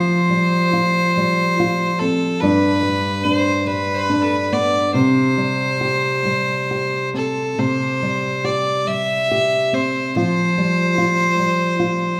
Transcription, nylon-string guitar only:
Already playing: F3 G3 C4 F4
0.30 G3
0.73 F4
1.17 G3
1.60 F4
2.01 C4
2.42 G2 D4
2.83 G3
3.25 D4
3.67 G3
4.09 D4
4.52 B3
4.94 C3 G4
5.38 G3
5.81 G4
6.25 G3
6.71 G4
7.14 C4
7.58 C3 G4
8.03 G3
8.44 G4
8.88 G3
9.31 G4
9.73 C4
10.16 F3 F4
10.58 G3
10.98 F4
11.39 G3
11.80 F4

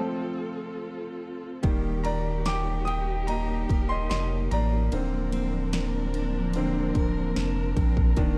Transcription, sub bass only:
1.64 D#1
3.70 D#1
4.10 F1
4.51 A1
4.92 D1
6.95 D1
7.36 F1
7.77 A#1
8.17 D#1

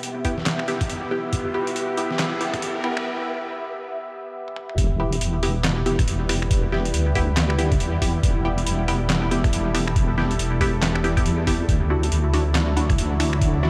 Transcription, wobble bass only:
4.78 E1
5.21 E1
6.08 E1
6.94 D2
7.80 E2
8.23 E1
8.67 E1
9.53 E1
10.39 E1
11.26 E2
11.69 D2
12.12 D2
12.98 D2

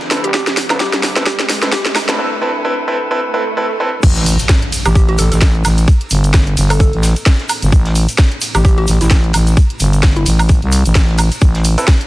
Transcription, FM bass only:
0.24 A1
0.70 C2
2.09 A1
4.03 A1
4.85 A1
5.19 A1
5.32 A1
5.65 A1
6.11 G1
6.57 G1
6.93 A1
7.62 G1
8.55 A1
8.88 A1
9.01 A1
9.34 A1
9.80 G1
10.26 A1
10.62 C2
10.85 A1
11.42 A1

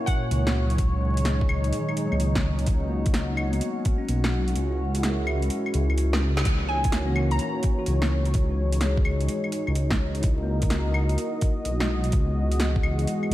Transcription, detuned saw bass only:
0.31 C#2
0.79 C#2
2.12 C#2
2.68 C#2
4.09 B1
4.56 C#2
5.75 C#2
6.46 C#2
7.88 C#2
8.35 C#2
9.68 C#2
10.24 C#2
11.66 B1
12.13 C#2

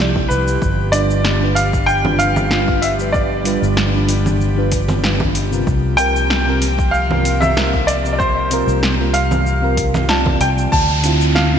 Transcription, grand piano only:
0.29 B4
0.92 D5
1.55 F5
1.86 G5
2.19 F5
2.82 E5
3.12 D5
5.97 G5
6.91 F5
7.41 E5
7.87 D5
8.13 D5
8.18 C5
9.14 F5
10.09 A5
10.41 G5
10.72 A5
11.35 F5

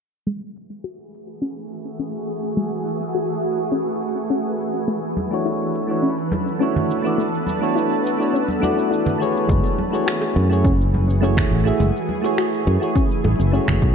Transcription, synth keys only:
5.31 A3 D4 E4 F#4 C#5
5.87 A3 D4 E4 F#4 C#5
6.59 A3 D4 E4 F#4 C#5
7.02 A3 D4 E4 F#4
7.07 D5
7.59 A3 D4 E4 F#4 C#5
8.18 A3 D4 E4 F#4 C#5
8.60 A3 D4 E4 F#4
8.64 D5
9.18 A3 E4 F#4 G#4 C#5
9.91 A3 E4 F#4 G#4
9.95 C#5
10.49 A3 E4 F#4 G#4 C#5
11.21 A3 E4 F#4 G#4 C#5
11.64 A3 E4 F#4 G#4 E5
12.22 A3 E4 F#4 G#4 C#5
12.80 A3 E4 F#4 G#4 C#5
13.52 A3 E4 F#4 G#4 C#5

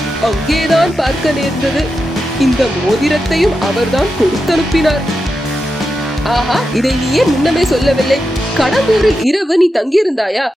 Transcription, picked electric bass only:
0.15 D2
0.33 D2
0.51 D2
0.69 D3
0.87 D2
1.07 E1
1.25 E1
1.43 E1
1.61 E1
1.80 E1
1.98 E1
2.16 E2
2.35 G#1
2.53 F#1
2.71 F#1
2.89 F#1
3.07 F#1
3.26 F#1
3.44 F#1
3.63 F#2
3.80 F#1
3.98 F#1
4.17 F#1
4.36 F#1
4.55 F#1
4.72 F#1
4.90 F#1
5.09 F#2
5.27 D2
5.44 D2
5.63 D2
5.81 D2
5.97 D2
6.17 D2
6.35 D2
6.54 D3
6.72 D2
6.90 E1
7.08 E1
7.27 E1
7.45 E1
7.63 E1
7.82 E1
8.01 E2
8.19 G#1
8.37 A1
8.54 A1
8.74 A1
8.92 A1
9.10 A1

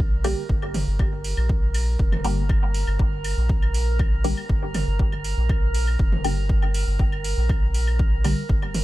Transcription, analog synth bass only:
Already playing: A#1
0.49 G1
0.87 G1
1.37 A#1
1.99 F1
2.24 G1
2.87 G1
2.99 G1
3.37 A#1
4.49 G1
4.87 G1
5.37 A#1
5.99 F1
6.24 G1
6.87 G1
6.99 G1
7.37 A#1
8.49 G1

